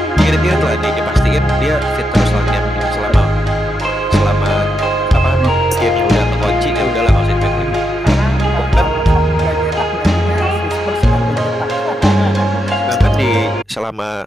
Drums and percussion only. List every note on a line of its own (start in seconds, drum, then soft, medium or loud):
0.18 snare loud
0.18 ride medium
0.51 ride medium
0.83 ride medium
1.16 kick loud
1.16 ride medium
1.49 ride medium
1.82 ride medium
2.15 snare loud
2.15 ride medium
2.48 ride soft
2.81 ride medium
3.14 kick medium
3.14 ride medium
3.47 ride medium
3.79 ride medium
4.12 snare loud
4.12 ride medium
4.46 ride medium
4.78 ride medium
5.11 kick medium
5.11 ride medium
5.44 ride medium
5.77 ride medium
6.09 snare loud
6.09 ride medium
6.43 ride medium
6.75 ride medium
7.08 kick medium
7.08 ride medium
7.41 ride medium
7.74 ride medium
8.07 snare loud
8.07 ride medium
8.40 ride medium
8.73 kick medium
8.73 ride medium
9.06 kick medium
9.06 ride medium
9.39 ride medium
9.72 ride medium
10.04 snare loud
10.04 ride medium
10.38 ride medium
10.71 ride medium
11.03 kick medium
11.03 ride medium
11.37 ride medium
11.70 ride medium
12.02 snare loud
12.02 ride medium
12.35 ride medium
12.68 ride medium
13.00 kick loud
13.00 ride medium
13.34 ride medium